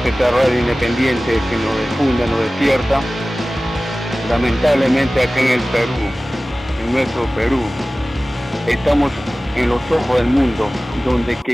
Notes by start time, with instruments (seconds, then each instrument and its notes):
0.05 picked electric bass C#1, distorted electric guitar C#2 G#2 C#3 G#3 E4, kick, crash
0.23 picked electric bass C#1, crash
0.41 picked electric bass C#1, distorted electric guitar C#2 G#2 C#3, snare, crash
0.60 picked electric bass C#1, distorted electric guitar C#2 G#2 C#3, kick, crash
0.70 kick
0.79 picked electric bass C#1, distorted electric guitar C#2 G#2 C#3, kick, crash
0.97 picked electric bass C#1, crash
1.16 picked electric bass C#1, distorted electric guitar C#2 G#2 C#3, snare, crash
1.34 picked electric bass F#1, distorted electric guitar F#2 C#3 F#3 A3 C#4 F#4, kick, crash
1.52 picked electric bass F#1, distorted electric guitar F#2 C#3 F#3, crash
1.71 picked electric bass F#1, crash
1.90 picked electric bass F#1, distorted electric guitar F#2 C#3 F#3, snare, crash
2.08 picked electric bass F#1, distorted electric guitar F#2 C#3 F#3, kick, crash
2.18 kick
2.26 picked electric bass F#1, distorted electric guitar F#2 C#3 F#3, kick, crash
2.45 picked electric bass F#2, crash
2.63 picked electric bass G#1, distorted electric guitar F#2 C#3 F#3 A3 C#4 F#4, snare, crash
2.82 picked electric bass A1, distorted electric guitar A2 E3 A3 C#4 E4 A4, kick, crash
3.00 picked electric bass A1, distorted electric guitar A2 E3 A3, crash
3.19 picked electric bass A1, crash
3.38 picked electric bass A1, distorted electric guitar A2 E3 A3, snare, crash
3.56 picked electric bass A1, distorted electric guitar A2 E3 A3, kick, crash
3.66 kick
3.75 picked electric bass A1, distorted electric guitar A2 E3 A3, kick, crash
3.93 picked electric bass A1, crash
4.11 picked electric bass A1, distorted electric guitar A2 E3 A3 C#4 E4 A4, snare, crash
4.29 picked electric bass E2, distorted electric guitar A2 E3 A3, kick, crash
4.48 picked electric bass B1, distorted electric guitar B2 F#3 B3 D#4 F#4 B4, kick, crash
4.66 picked electric bass B1, crash
4.84 picked electric bass B1, distorted electric guitar B2 F#3 B3, snare, crash
5.03 picked electric bass B1, distorted electric guitar B2 F#3 B3, kick, crash
5.13 kick
5.21 picked electric bass B1, distorted electric guitar B2 F#3 B3, kick, crash
5.40 picked electric bass B2, crash
5.58 picked electric bass B1, distorted electric guitar B2 F#3 B3, snare, crash
5.75 picked electric bass C2, distorted electric guitar B2 F#3 B3 D#4 F#4 B4, snare
5.95 picked electric bass C#1, distorted electric guitar C#2 G#2 C#3, kick, open hi-hat
6.13 picked electric bass C#1, distorted electric guitar C#2 G#2 C#3, open hi-hat
6.32 picked electric bass B1, distorted electric guitar C#2 G#2 C#3, snare, open hi-hat
6.50 picked electric bass C#1, distorted electric guitar C#2 G#2 C#3, kick, open hi-hat
6.68 picked electric bass C#2, distorted electric guitar C#2 G#2 C#3, kick, open hi-hat
6.87 picked electric bass C#1, distorted electric guitar C#2 G#2 C#3, open hi-hat
7.05 picked electric bass C#1, distorted electric guitar C#2 G#2 C#3, snare, open hi-hat
7.23 picked electric bass G#1, distorted electric guitar C#2 G#2 C#3, kick, open hi-hat
7.41 picked electric bass C#1, distorted electric guitar C#2 G#2 C#3, kick, open hi-hat
7.60 picked electric bass C#1, distorted electric guitar C#2 G#2 C#3, open hi-hat
7.77 picked electric bass B1, distorted electric guitar C#2 G#2 C#3, snare, open hi-hat
7.96 picked electric bass C#1, distorted electric guitar C#2 G#2 C#3, kick, open hi-hat
8.15 distorted electric guitar C#2 G#2 C#3, picked electric bass C#2, kick, open hi-hat
8.34 picked electric bass B1, distorted electric guitar C#2 G#2 C#3, open hi-hat
8.52 picked electric bass A1, distorted electric guitar A2 E3 A3, snare, open hi-hat
8.71 picked electric bass B1, distorted electric guitar A2 E3 A3, kick, open hi-hat
8.89 picked electric bass C#1, distorted electric guitar C#2 G#2 C#3, kick, open hi-hat
9.07 picked electric bass C#1, distorted electric guitar C#2 G#2 C#3, open hi-hat
9.25 picked electric bass B1, distorted electric guitar C#2 G#2 C#3, snare, open hi-hat
9.44 picked electric bass C#1, distorted electric guitar C#2 G#2 C#3, kick, open hi-hat
9.62 distorted electric guitar C#2 G#2 C#3, picked electric bass C#2, kick, open hi-hat
9.81 picked electric bass C#1, distorted electric guitar C#2 G#2 C#3, open hi-hat
9.99 picked electric bass C#1, distorted electric guitar C#2 G#2 C#3, snare, open hi-hat
10.17 picked electric bass G#1, distorted electric guitar C#2 G#2 C#3, kick, open hi-hat
10.36 picked electric bass C#1, distorted electric guitar C#2 G#2 C#3, kick, open hi-hat
10.54 picked electric bass C#1, distorted electric guitar C#2 G#2 C#3, open hi-hat
10.73 picked electric bass B1, distorted electric guitar C#2 G#2 C#3, snare, open hi-hat
10.92 picked electric bass C#1, distorted electric guitar C#2 G#2 C#3, kick, open hi-hat
11.10 distorted electric guitar C#2 G#2 C#3, picked electric bass C#2, kick, open hi-hat
11.29 picked electric bass C#1, distorted electric guitar C#2 G#2 C#3, open hi-hat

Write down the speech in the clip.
esta radio independiente que nos difunda, nos despierta, lamentablemente acá en el Perú, en nuestro Perú, estamos en los ojos del mundo, donde que